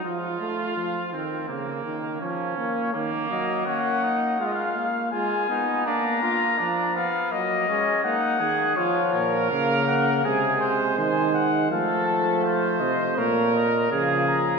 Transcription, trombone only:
X:1
M:4/4
L:1/8
Q:1/4=82
K:Bbphr
V:1 name="Trombone" clef=bass
F, =A, F, E, D, E, F, B, | E, G, B,2 A, B, A, C | B, B, F, z G, A, B, E, | F,2 B,2 A,4 |
=A,4 B, z F,2 |]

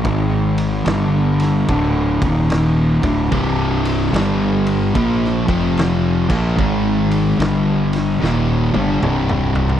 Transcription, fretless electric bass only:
X:1
M:4/4
L:1/8
Q:"Swing" 1/4=73
K:Cm
V:1 name="Fretless electric bass" clef=bass
A,,,2 G,,,2 D,,, E,,,2 D,,, | C,,,2 G,,,2 B,,, F,,,2 B,,, | A,,,2 G,,,2 E,,, G,,, C,,,2 |]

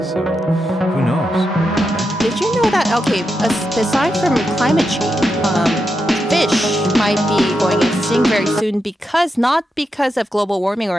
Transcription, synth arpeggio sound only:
X:1
M:4/4
L:1/16
Q:1/4=139
K:G#m
V:1 name="Synth arpeggio sound" clef=bass
z F, F, z E, z F, F, z E, z F, F, z E, z | G, z F, z G, G, z F, z G, G, z F, z G, G, | z F, z G, G, z F, z G, G, z F, z G, G, z | F, z G, G, z F, z G, G, z F, z G, G, z F, |
z G, G, z F, z G, G, z F, z G G, z D G, |]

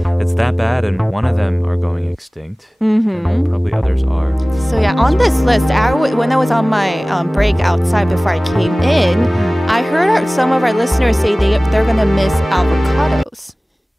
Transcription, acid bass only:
X:1
M:4/4
L:1/16
Q:"Swing 16ths" 1/4=127
K:Fdor
V:1 name="Acid bass" clef=bass
F,,8 =A,, z F,,6- | F,,2 z8 z F,,4 =A,, | C,,8 E,, z C,,6- | C,,2 z12 =A,,, F,, |
F,,8 =A,, z F,,6- | F,,2 z8 z2 C,,2 E,, z | C,,8 E,, z C,,6 |]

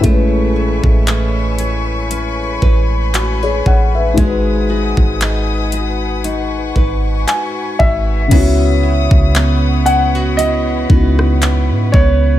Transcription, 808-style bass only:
X:1
M:4/4
L:1/16
Q:"Swing 16ths" 1/4=58
K:C#m
V:1 name="808-style bass" clef=bass
A,,,3 A,,,6- A,,, A,,,4 A,,,2 | G,,,3 G,,,6- G,,, G,,,2 z2 G,,,2 | C,,3 C,,6- C,, C,,3 G,, C,,2 |]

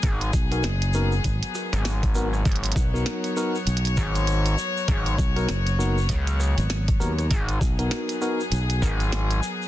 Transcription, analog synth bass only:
X:1
M:4/4
L:1/16
Q:"Swing 16ths" 1/4=99
K:G#m
V:1 name="Analog synth bass" clef=bass
G,,,2 z8 z G,,,4- G,,, | G,,,2 z8 G,,,4 z2 | G,,,2 z6 C,,3 z4 z | G,,,2 z8 G,,,4 z2 |]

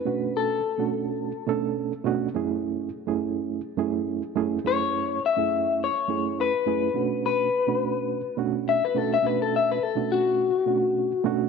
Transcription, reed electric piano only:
X:1
M:4/4
L:1/16
Q:"Swing 16ths" 1/4=104
K:Bdor
V:1 name="Reed electric piano"
[B,,A,CDF]4 z [B,,A,CDF]4 z [B,,A,CDA]3 z [B,,A,CDF] z | [F,,A,CEG]4 z [F,,A,CEG]4 z [F,,A,CEG]3 z [F,,A,CEG] z | [F,,A,CEG]4 z [F,,A,CEG]4 z [F,,A,CEG]3 z [F,,A,CEG] z | [B,,A,CDF]4 z [B,,A,CDF]4 z [B,,A,CDF]3 z [B,,A,CDF] z |
[B,,A,CDF]4 z [B,,A,CDF]4 z [B,,A,CDF]3 z [B,,A,CDF] z |]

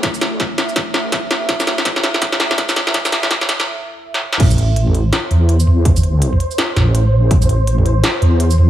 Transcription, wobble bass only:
X:1
M:4/4
L:1/8
Q:"Swing 16ths" 1/4=165
K:Am
V:1 name="Wobble bass" clef=bass
E,,3 z2 A,,,3 | A,,,4 z E,,3- | E,,3 A,,, z4 | A,,,4 z E,,3- |
E,,3 z2 A,,,3 | A,,,4 z E,,3 |]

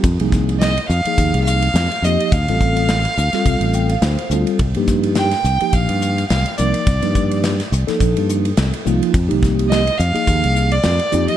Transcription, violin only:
X:1
M:4/4
L:1/16
Q:"Swing 16ths" 1/4=106
K:Cdor
V:1 name="Violin"
z4 e2 f4 f4 e2 | f12- f2 z2 | z4 g4 f4 f2 d2- | d4 z12 |
z4 e2 f4- f d4 e |]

